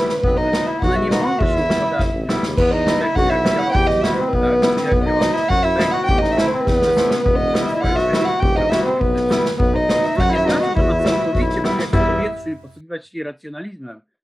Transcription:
Already playing: B4
0.09 snare
0.20 B1 B3 B4, kick
0.26 C4
0.31 B3
0.37 D#4 D#5
0.53 F#3 B3 D#4, snare
0.66 E4 E5
0.81 B1 F#4 F#5, kick, snare
0.96 E5
1.09 F#3 B3 D#4 F#4 D#5, snare
1.24 F#4 F#5
1.39 E2 E5, kick
1.43 E4
1.56 snare
1.69 G3 B3 E4, snare
1.99 G1, kick, snare
2.13 A1
2.28 B1 G3 B3 E4, snare
2.42 D#2, snare
2.57 E2 B3 B4, kick, crash
2.71 D#4 D#5
2.87 G3 B3 E4, snare
3.01 E4 E5
3.15 B1 F#4 F#5, kick, snare
3.30 E4 E5
3.45 G3 B3 E4, snare
3.59 F#5
3.72 E2 G5, kick
3.76 G4
3.87 D#5, snare
4.01 G3 B3 E4 F#4 E5, snare
4.15 C5
4.20 C4
4.29 B4
4.33 B1 B3, kick
4.62 G3 B3 E4, snare
4.77 C4, snare
4.88 B1 B4, kick
4.92 B3
5.03 D#4 D#5
5.20 F#3 B3 D#4, snare
5.33 E4 E5, snare
5.48 F#2 F#4 F#5, kick, snare
5.63 E4 E5
5.78 F#3 B3 D#4, snare
5.91 F#4 F#5
6.05 A1 G5, kick
6.10 G4
6.18 D#4 D#5
6.24 snare
6.32 E5
6.37 A3 C4 E4, snare
6.47 C5
6.53 C4
6.60 B4
6.67 E2 B3, kick, snare
6.82 snare
6.96 A3 C4 E4, snare
7.11 snare
7.21 B3 B4
7.26 E1, kick
7.35 D#5
7.54 G3 B3 E4, snare
7.66 E4 E5
7.71 D#5 E5
7.76 E4
7.81 B1 F#4 F#5, kick, snare
7.96 E5, snare
8.13 G3 B3 E4, snare
8.25 F#4 F#5
8.40 E1 G4 G5, kick
8.56 D#4 D#5
8.69 G3 B3 E4 F#4 E5, snare
8.85 C4 C5
8.99 B1 B3 B4, kick
9.16 snare
9.30 G3 B3 E4, snare
9.45 snare
9.57 B1 B3 B4, kick
9.74 D#4 D#5
9.89 F#3 B3 D#4, snare
10.04 E5, snare
10.16 F#2 F#4 F#5, kick, snare
10.30 E4
10.35 E5
10.45 F#3 B3 D#4 D#5, snare
10.60 F#4 F#5
10.75 E2 E4 E5, kick
10.82 F#4
10.92 E4
11.00 F#4
11.04 G3 B3 E4, snare
11.09 E4
11.18 F#4
11.24 E4
11.33 B1 F#4, kick, snare
11.42 E4
11.49 snare
11.64 G3 B3 E4, snare
11.79 snare
11.93 E2 G3 B3 E4 E5, kick, floor tom, splash

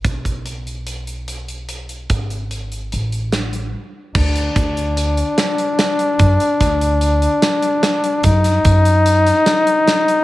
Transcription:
0.05 B1, kick, closed hi-hat
0.25 kick, closed hi-hat
0.46 closed hi-hat
0.67 closed hi-hat
0.87 closed hi-hat
1.07 closed hi-hat
1.28 closed hi-hat
1.48 closed hi-hat
1.69 closed hi-hat
1.89 closed hi-hat
2.10 G#1, kick, closed hi-hat
2.30 closed hi-hat
2.51 closed hi-hat
2.72 closed hi-hat
2.92 A1, closed hi-hat
3.12 closed hi-hat
3.32 snare, closed hi-hat
3.53 closed hi-hat
4.15 D2 D4, kick, crash
4.36 closed hi-hat
4.56 D2, kick, closed hi-hat
4.77 closed hi-hat
4.97 closed hi-hat
5.17 closed hi-hat
5.38 snare, closed hi-hat
5.58 closed hi-hat
5.79 snare, closed hi-hat
5.99 closed hi-hat
6.19 F#2, kick, closed hi-hat
6.40 closed hi-hat
6.60 D2, kick, snare, closed hi-hat
6.81 closed hi-hat
7.01 closed hi-hat
7.22 closed hi-hat
7.42 snare, closed hi-hat
7.62 closed hi-hat
7.83 snare, closed hi-hat
8.04 closed hi-hat
8.23 F#2 D#4, kick, closed hi-hat
8.44 snare, closed hi-hat
8.65 F#2, kick, closed hi-hat
8.85 closed hi-hat
9.06 closed hi-hat
9.27 snare, closed hi-hat
9.46 snare, closed hi-hat
9.67 closed hi-hat
9.88 snare, closed hi-hat
10.08 closed hi-hat

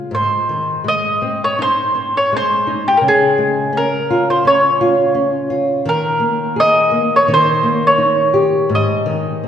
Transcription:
0.11 G#2 C5
0.49 D#3
0.84 G#3
0.88 D#5
1.22 C4
1.44 C#5
1.59 D#4 C5
1.95 C4
2.17 C#5
2.33 G#3 C5
2.67 D#4
2.88 G4
2.97 C#3 A#4
3.08 G#4
3.38 G#3
3.73 C#4
3.77 A#4
4.10 F4
4.30 C5
4.45 C#4 C#5
4.81 F4
5.15 C#4
5.50 F4
5.85 D#3 A#4
6.20 A#3
6.56 G#4 D#5
6.91 A#3
7.16 C#5
7.28 D#3
7.34 C5
7.63 A#3
7.87 C#5
7.98 D#4
8.34 G4
8.69 G#2
8.75 D#5
9.06 D#3
9.44 C4

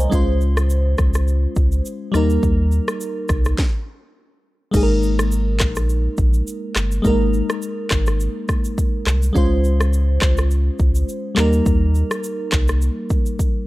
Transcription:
Already playing: C5 C#5 D#5 F5 G#5 A#5
0.10 C#2 G#3 C#4 F4, kick, shaker
0.15 C5
0.41 shaker
0.57 cross-stick, shaker
0.70 shaker
0.98 C#2, kick, cross-stick, shaker
1.14 cross-stick, shaker
1.28 shaker
1.56 C#2, kick, shaker
1.72 shaker
1.86 shaker
2.12 D#2 G3 A#3 D#4, cross-stick, shaker
2.17 A#4
2.30 shaker
2.43 D#2, kick, shaker
2.72 shaker
2.88 cross-stick, shaker
3.01 shaker
3.29 C2, kick, cross-stick, shaker
3.45 cross-stick, shaker
3.58 kick, snare
4.71 G#1 G#3 A#3 D#4, kick, crash, shaker
4.76 G#4
4.83 A#4
5.03 shaker
5.19 cross-stick, shaker
5.32 shaker
5.60 A#1, kick, cross-stick, clap, shaker
5.76 cross-stick, shaker
5.89 shaker
6.17 A#1, kick, shaker
6.34 shaker
6.47 shaker
6.76 G1, cross-stick, clap, shaker
6.92 shaker
7.02 G#1 G#3 A#3 D#4, kick, shaker
7.07 A#4
7.33 shaker
7.50 cross-stick, shaker
7.62 shaker
7.90 G#1, kick, cross-stick, clap, shaker
8.06 cross-stick, shaker
8.20 shaker
8.48 kick, cross-stick, shaker
8.65 shaker
8.78 kick, shaker
9.06 C2, cross-stick, clap, shaker
9.22 shaker
9.33 C#2 G#3 C#4 F4, kick, shaker
9.38 C5
9.64 shaker
9.81 cross-stick, shaker
9.93 shaker
10.21 C#2, kick, cross-stick, clap, shaker
10.37 cross-stick, shaker
10.51 shaker
10.79 C#2, kick, shaker
10.95 shaker
11.09 shaker
11.35 D#2 G3 A#3 D#4, cross-stick, clap, shaker
11.40 A#4
11.53 shaker
11.66 D#2, kick, shaker
11.95 shaker
12.11 cross-stick, shaker
12.24 shaker
12.52 C2, kick, cross-stick, clap, shaker
12.68 cross-stick, shaker
12.82 shaker
13.10 kick, shaker
13.26 shaker
13.39 kick, shaker

